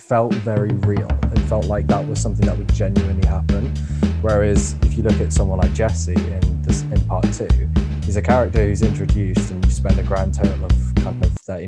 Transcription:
0.31 snare
0.57 high tom
0.70 high tom
0.83 mid tom
0.97 mid tom
1.10 floor tom
1.23 floor tom
1.36 fingered electric bass D2, kick, snare, closed hi-hat
1.62 closed hi-hat
1.77 fingered electric bass D2
1.89 fingered electric bass D3, snare, closed hi-hat
2.16 fingered electric bass A1, closed hi-hat
2.42 kick, snare, closed hi-hat
2.69 fingered electric bass A1, kick, closed hi-hat
2.96 fingered electric bass E2, snare, closed hi-hat
3.22 fingered electric bass D#2, kick, closed hi-hat
3.49 fingered electric bass D2, kick, snare, closed hi-hat
3.63 snare
3.76 closed hi-hat
3.89 fingered electric bass D2
4.03 fingered electric bass E2, snare, closed hi-hat
4.29 fingered electric bass D2, closed hi-hat
4.56 kick, snare, closed hi-hat
4.82 fingered electric bass D2, kick, closed hi-hat
5.09 fingered electric bass D#2, snare, closed hi-hat
5.36 fingered electric bass D2, kick, closed hi-hat
5.62 fingered electric bass D2, kick, snare, closed hi-hat
5.89 fingered electric bass E2, closed hi-hat
6.16 snare, closed hi-hat
6.42 fingered electric bass D2, kick, closed hi-hat
6.69 fingered electric bass D3, kick, snare, closed hi-hat
6.96 fingered electric bass A1, kick, closed hi-hat
7.23 snare, closed hi-hat
7.49 fingered electric bass B1, kick, closed hi-hat
7.63 fingered electric bass D#2
7.76 fingered electric bass D2, kick, snare, closed hi-hat
7.90 snare
8.02 fingered electric bass E2, closed hi-hat
8.29 snare, closed hi-hat
8.55 fingered electric bass D2, kick, closed hi-hat
8.83 fingered electric bass D3, kick, snare, closed hi-hat
9.09 fingered electric bass A1, kick, closed hi-hat
9.36 snare, closed hi-hat
9.63 fingered electric bass B1, kick, closed hi-hat
9.77 fingered electric bass C2
9.89 fingered electric bass B1, kick, snare, closed hi-hat
10.03 snare
10.16 fingered electric bass C#2, closed hi-hat
10.44 snare, closed hi-hat
10.70 fingered electric bass B1, kick, closed hi-hat
10.97 fingered electric bass B2, kick, snare, closed hi-hat
11.23 fingered electric bass F#1, kick, closed hi-hat

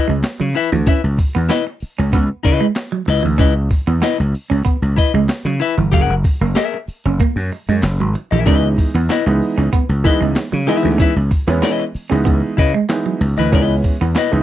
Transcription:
0.08 slap bass C#2, clean electric guitar G#3
0.23 snare, clap, closed hi-hat, tambourine
0.40 slap bass C#3, clean electric guitar F#3
0.55 clean electric guitar E4 B4 E5, muted clean electric guitar stroke, open hi-hat, tambourine
0.71 slap bass D2, clean electric guitar E3, tambourine
0.85 clean electric guitar C#4 E4 B4 E5, kick, closed hi-hat, tambourine
1.02 slap bass C#2, tambourine
1.17 muted clean electric guitar stroke, kick, open hi-hat, tambourine
1.33 slap bass E2, clean electric guitar B3, tambourine
1.49 clean electric guitar B3 E4 B4 D#5, snare, clap, closed hi-hat, tambourine
1.67 muted clean electric guitar stroke
1.80 muted slap bass stroke, open hi-hat, tambourine
1.97 slap bass C#2, clean electric guitar C#4, tambourine
2.13 slap bass C#2, clean electric guitar B3, kick, closed hi-hat, tambourine
2.43 slap bass C#3, clean electric guitar E4 B4 D#5, muted clean electric guitar stroke, kick, closed hi-hat, tambourine
2.61 clean electric guitar G#3
2.75 snare, clap, closed hi-hat, tambourine
2.92 clean electric guitar F#3
3.06 slap bass C#2, clean electric guitar E4 B4 D#5, muted clean electric guitar stroke, open hi-hat, tambourine
3.23 slap bass D2, clean electric guitar E3
3.38 slap bass C#2, clean electric guitar C#4 E4 B4 D#5, kick, closed hi-hat, tambourine
3.56 tambourine
3.70 muted clean electric guitar stroke, kick, open hi-hat, tambourine
3.87 slap bass E2, clean electric guitar B3, tambourine
4.02 clean electric guitar B3 E4 B4 D#5, snare, clap, closed hi-hat, tambourine
4.18 slap bass C#2, muted clean electric guitar stroke
4.34 open hi-hat, tambourine
4.50 slap bass C#2, clean electric guitar C#4, tambourine
4.65 clean electric guitar B3, kick, closed hi-hat, tambourine
4.82 slap bass C#2
4.96 clean electric guitar E4 B4 D#5, muted clean electric guitar stroke, kick, closed hi-hat, tambourine
5.14 slap bass C#2, clean electric guitar G#3
5.29 snare, clap, closed hi-hat, tambourine
5.45 slap bass C#3, clean electric guitar F#3
5.60 clean electric guitar E4 B4 E5, muted clean electric guitar stroke, open hi-hat, tambourine
5.78 slap bass G1, clean electric guitar E3, tambourine
5.92 slap bass F#1, clean electric guitar F#3 G#4 A#4 F#5, kick, closed hi-hat, tambourine
6.09 slap bass F#1
6.24 muted clean electric guitar stroke, kick, open hi-hat, tambourine
6.39 slap bass F#1, clean electric guitar A#3, tambourine
6.55 clean electric guitar A#3 G#4 A#4 E5, snare, clap, closed hi-hat, tambourine
6.74 muted clean electric guitar stroke
6.87 muted slap bass stroke, open hi-hat, tambourine
7.04 slap bass F#1, clean electric guitar C#4, tambourine
7.20 clean electric guitar A#3, kick, closed hi-hat, tambourine
7.36 slap bass F#2
7.50 muted clean electric guitar stroke, open hi-hat, tambourine
7.69 slap bass F#2, clean electric guitar G#3
7.82 slap bass F#1, snare, clap, closed hi-hat, tambourine
8.00 slap bass G#1, clean electric guitar F#3
8.14 muted clean electric guitar stroke, closed hi-hat, tambourine
8.31 slap bass A#1, clean electric guitar E3 G#4 A#4 E5, tambourine
8.46 slap bass C#2, upright piano E3 G#3 B3 D#4, clean electric guitar C#4 E4 B4 D#5, kick, closed hi-hat, tambourine
8.77 muted clean electric guitar stroke, kick, open hi-hat, tambourine
8.94 slap bass E2, clean electric guitar B3, tambourine
9.09 clean electric guitar B3 E4 B4 D#5, snare, clap, closed hi-hat, tambourine
9.26 slap bass C#2, upright piano E3 G#3 B3 D#4, muted clean electric guitar stroke
9.41 open hi-hat, tambourine
9.58 slap bass C#2, clean electric guitar C#4, tambourine
9.73 clean electric guitar B3, kick, closed hi-hat, tambourine
9.89 slap bass C#2
10.04 upright piano E3 G#3 B3 D#4, clean electric guitar E4 B4 D#5, muted clean electric guitar stroke, kick, closed hi-hat, tambourine
10.21 slap bass C#2, clean electric guitar G#3
10.36 snare, clap, closed hi-hat, tambourine
10.52 slap bass C#3, clean electric guitar F#3
10.67 upright piano E3 G#3 B3 D#4, clean electric guitar E4 B4 E5, muted clean electric guitar stroke, open hi-hat, tambourine
10.83 slap bass D2, clean electric guitar E3
10.98 clean electric guitar C#4 E4 B4 E5, kick, closed hi-hat, tambourine
11.16 slap bass C#2
11.31 muted clean electric guitar stroke, kick, open hi-hat, tambourine
11.47 slap bass E2, upright piano E3 G#3 B3 C#4, clean electric guitar B3
11.62 clean electric guitar B3 E4 B4 D#5, snare, clap, closed hi-hat, tambourine
11.80 muted clean electric guitar stroke
11.94 muted slap bass stroke, open hi-hat, tambourine
12.10 slap bass C#2, upright piano E3 G#3 B3 D#4, clean electric guitar C#4
12.25 slap bass C#2, clean electric guitar B3, kick, closed hi-hat, tambourine
12.57 slap bass C#3, clean electric guitar E4 B4 D#5, muted clean electric guitar stroke, kick, closed hi-hat, tambourine
12.74 clean electric guitar G#3
12.89 upright piano E3 G#3 B3 D#4, snare, clap, closed hi-hat, tambourine
13.06 clean electric guitar F#3
13.21 slap bass C#2, muted clean electric guitar stroke, open hi-hat, tambourine
13.38 slap bass D2, clean electric guitar E3 E4 B4 D#5
13.52 slap bass C#2, upright piano E3 G#3 B3 C#4, clean electric guitar C#4 E4 B4 D#5, kick, closed hi-hat, tambourine
13.70 tambourine
13.84 muted clean electric guitar stroke, kick, open hi-hat, tambourine
14.00 slap bass E2, clean electric guitar B3, tambourine
14.15 clean electric guitar B3 E4 B4 D#5, snare, clap, closed hi-hat, tambourine
14.32 slap bass C#2, upright piano E3 G#3 B3 D#4, muted clean electric guitar stroke

